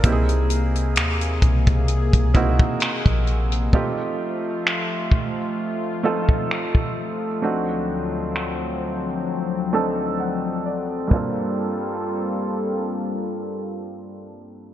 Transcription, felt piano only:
0.00 1.67 A#3 medium
0.00 0.27 A#4 medium
0.04 1.67 C4 medium
0.04 1.68 D#4 medium
0.04 1.68 E4 medium
0.04 0.12 G4 medium
0.12 1.71 G#4 medium
2.34 3.57 A#3 medium
2.34 3.57 C4 medium
2.34 3.57 D#4 medium
2.34 3.57 E4 medium
2.34 3.58 F#4 medium
3.73 5.36 A3 medium
3.73 5.37 C4 medium
3.73 5.37 D#4 medium
3.73 5.37 F4 medium
3.73 5.37 G4 medium
6.03 7.26 A3 medium
6.03 7.26 C4 medium
6.03 7.27 D#4 medium
6.03 7.27 F4 medium
6.03 7.27 A4 medium
7.42 9.06 A3 medium
7.42 9.06 C4 medium
7.42 9.06 D4 medium
7.42 9.06 D#4 medium
7.42 9.06 F#4 medium
9.73 10.95 A3 medium
9.73 10.96 C4 medium
9.73 10.96 D4 medium
9.73 10.96 D#4 medium
9.73 10.96 A4 medium
9.73 10.16 A5 medium
10.20 10.62 F#5 medium
10.66 11.08 D5 medium
11.08 14.74 G2 medium
11.08 14.74 A#3 medium
11.08 14.74 C4 medium
11.12 14.74 D4 medium
11.12 14.74 F4 medium
11.12 14.74 A4 medium

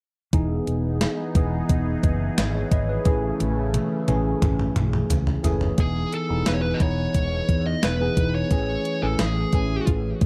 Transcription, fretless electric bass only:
0.33 0.58 E1 medium
0.67 1.04 E1 medium
1.35 1.60 E1 medium
1.70 1.94 E1 medium
2.03 2.28 F#1 medium
2.38 2.62 G#1 medium
2.72 2.96 G#1 medium
3.05 3.30 A1 loud
3.41 3.77 A1 medium
4.08 4.33 A1 medium
4.42 4.67 A1 medium
4.77 5.01 B1 medium
5.11 5.35 C#2 medium
5.45 5.70 F#1 medium
5.78 6.03 E1 medium
6.30 6.42 E1 medium
6.48 6.72 E1 medium
6.80 7.05 E1 medium
7.15 7.39 E1 medium
7.49 7.73 E2 medium
7.83 8.08 E1 medium
8.17 8.42 E1 medium
8.51 8.76 A1 loud
9.02 9.15 A1 medium
9.19 9.44 A1 medium
9.53 9.78 A1 medium
9.87 10.12 A1 loud
10.22 10.26 A2 medium

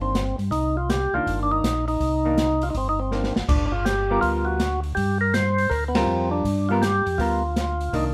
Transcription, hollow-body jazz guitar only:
0.00 0.12 D#3 medium
0.00 0.12 A#3 medium
0.00 0.12 D4 medium
1.14 1.61 D#3 medium
1.14 1.61 A#3 medium
1.14 1.62 D4 medium
2.25 2.36 D#3 medium
2.25 2.37 A#3 medium
2.25 2.37 D4 medium
3.12 3.33 D#3 soft
3.12 3.34 A#3 soft
3.12 3.34 D4 soft
4.11 4.58 G3 medium
4.11 4.58 B3 medium
4.11 4.58 F4 medium
4.11 4.58 A#4 medium
5.95 6.43 G3 medium
5.95 6.43 F4 medium
5.95 6.43 A#4 medium
6.70 6.81 G3 medium
6.70 6.82 B3 medium
6.70 6.82 F4 medium
6.70 6.82 A#4 medium
7.19 7.41 G3 soft
7.19 7.41 B3 medium
7.19 7.41 F4 medium
7.19 7.42 A#4 medium
7.93 8.13 D#3 medium
7.93 8.13 A#3 medium
7.93 8.13 D4 medium

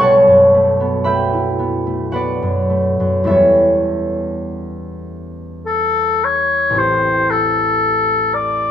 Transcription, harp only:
0.00 3.34 B1 soft
0.00 0.53 A3 soft
0.00 0.79 B3 soft
0.00 1.32 E4 soft
0.00 2.39 A4 soft
0.00 1.04 B4 soft
0.00 3.27 C#5 medium
0.00 1.04 E5 soft
0.00 2.11 F#5 medium
0.00 3.34 A5 medium
0.00 1.03 B5 medium
0.00 1.81 C#6 medium
0.00 2.37 E6 medium
0.27 2.41 F#2 soft
0.54 1.05 A3 soft
0.80 1.58 B3 soft
1.04 1.85 A3 soft
1.04 2.12 B4 soft
1.04 3.26 E5 soft
1.04 4.97 G5 soft
1.04 4.94 B5 medium
1.33 3.25 E4 soft
1.59 2.13 B3 soft
1.87 2.69 A3 soft
2.12 3.24 B3 soft
2.12 3.33 F#4 soft
2.12 6.03 B4 soft
2.12 3.33 D5 soft
2.12 3.33 F#5 medium
2.42 2.99 F#2 soft
2.70 3.34 A3 soft
3.00 3.34 F#2 soft
3.24 6.80 E2 soft
3.24 7.15 G3 soft
3.24 6.81 B3 soft
3.24 6.82 C#4 soft
3.24 6.74 E4 soft
3.24 7.18 A4 soft
3.24 7.17 E5 medium
3.31 6.82 C#5 soft
6.70 8.71 A1 soft
6.70 8.71 A3 soft
6.70 8.71 C4 soft
6.75 8.71 E4 soft
6.75 8.71 G4 soft

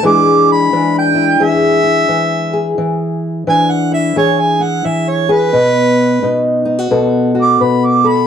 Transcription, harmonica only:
0.06 0.50 D6 loud
0.52 0.96 B5 loud
0.99 1.46 G5 medium
1.44 2.77 E5 loud
3.49 3.72 G#5 loud
3.71 3.93 F#5 medium
3.94 4.16 E5 medium
4.17 4.42 C#5 loud
4.40 4.64 G#5 loud
4.62 4.87 F#5 medium
4.85 5.11 E5 medium
5.09 5.33 C#5 medium
5.32 6.65 B4 loud
7.41 7.64 D6 medium
7.62 7.87 B5 medium
7.85 8.09 D6 medium
8.07 8.26 B5 medium

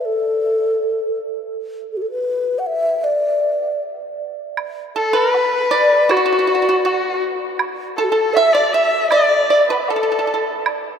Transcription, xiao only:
0.05 1.18 A4 medium
1.92 1.98 A4 medium
1.97 2.03 F#4 medium
2.02 2.10 A4 medium
2.11 2.60 B4 medium
2.59 2.68 F#5 medium
2.67 3.05 E5 medium
3.04 3.81 D5 medium
4.96 5.17 A4 medium
5.16 5.73 B4 medium
5.72 6.12 D5 medium
6.11 7.23 F#4 medium
7.98 8.06 A4 medium
8.04 8.12 F#4 medium
8.10 8.35 A4 medium
8.34 8.56 E5 medium
8.54 8.71 D5 medium
8.72 9.12 E5 medium
9.11 9.49 D5 medium
9.49 9.71 D5 medium
9.70 9.78 F#5 soft
9.70 9.73 A5 soft
9.78 9.85 D5 soft
9.78 9.81 E5 soft
9.86 9.90 B4 soft
9.90 10.43 A4 medium

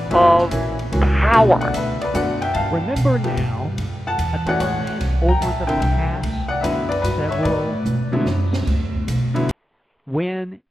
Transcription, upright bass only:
0.11 0.50 F#1 medium
0.52 0.91 A#1 medium
0.92 1.32 C#2 medium
1.33 1.72 B1 medium
1.74 2.13 D2 medium
2.14 2.54 F#2 medium
2.55 2.95 G2 medium
2.96 3.35 B2 medium
3.37 3.76 G2 medium
3.78 4.17 F#2 medium
4.18 4.58 E2 medium
4.59 4.85 A1 medium
4.86 muted upright bass stroke soft
5.00 5.40 C2 medium
5.41 5.80 A#1 medium
5.81 6.21 C2 medium
6.23 6.62 D2 medium
6.63 7.03 F#2 medium
7.03 7.43 G2 medium
7.45 7.84 A2 medium
7.85 8.10 B2 medium
8.12 muted upright bass stroke soft
8.26 8.65 F#2 medium
8.67 9.06 D2 medium
9.08 9.47 B1 medium

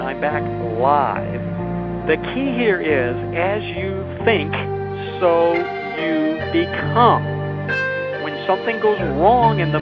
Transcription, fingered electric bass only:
0.00 0.26 A#1 loud
0.31 1.13 G#1 medium
1.17 1.57 G#1 medium
1.59 2.85 A#1 loud
2.89 3.73 G#1 medium
3.77 4.18 F1 medium
4.20 6.34 G1 loud
6.39 6.79 F1 medium
6.82 8.94 G1 loud
8.99 9.39 C2 medium
9.41 9.80 D2 loud

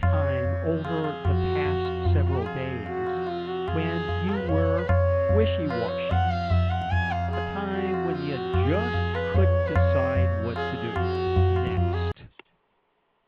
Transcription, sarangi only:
0.05 0.61 C#5 medium
0.85 1.04 G#4 medium
1.06 1.27 G#4 medium
1.25 2.08 F#4 medium
2.06 2.29 F4 medium
2.28 2.68 G#4 medium
2.86 3.30 F#4 medium
3.29 3.49 F4 medium
3.48 3.70 F#4 medium
3.68 4.30 G#4 medium
4.28 4.49 B4 medium
4.47 4.79 C#5 medium
4.78 4.89 B4 medium
4.88 5.49 C#5 medium
5.70 5.89 B4 medium
5.88 6.12 C#5 medium
6.11 6.32 F#5 medium
6.30 6.52 F5 medium
6.51 6.71 E5 medium
6.70 6.92 F#5 medium
6.91 7.13 G#5 medium
7.12 7.31 F5 medium
7.31 7.51 G#4 medium
7.74 8.15 F#4 medium
8.13 8.37 F4 medium
8.35 8.56 F#4 medium
8.54 9.16 G#4 medium
9.15 9.37 B4 medium
9.35 9.68 C#5 medium
9.67 9.78 B4 medium
9.76 10.36 C#5 loud
10.57 10.75 G#4 medium
10.77 10.97 G#4 medium
10.96 11.72 F#4 medium
11.72 11.78 F#4 soft
11.77 11.95 F4 medium
11.94 12.12 G#4 medium

